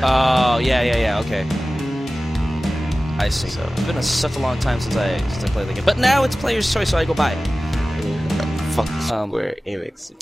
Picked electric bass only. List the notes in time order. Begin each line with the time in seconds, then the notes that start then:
0.08 D#2
0.37 D#2
0.65 D#2
0.94 D#2
1.22 D#2
1.50 D#2
1.79 C#3
2.08 D#2
2.64 D#2
2.92 D#2
3.20 E1
3.50 E1
3.79 E1
4.07 E1
4.34 E1
4.63 E1
4.92 E1
5.19 E1
5.47 E1
5.76 E1
6.04 E1
6.33 C#2
6.61 E1
7.18 E2
7.45 D#2
7.73 D#2
8.02 D#2
8.31 D#2
8.59 D#2
8.87 D#2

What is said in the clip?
Oh, yeah, yeah, yeah. Okay. I see. So- It's been a, such a long time since I since I played the game, but now it's player's choice, so I go buy. Mhm. Fuck Um, Square Enix.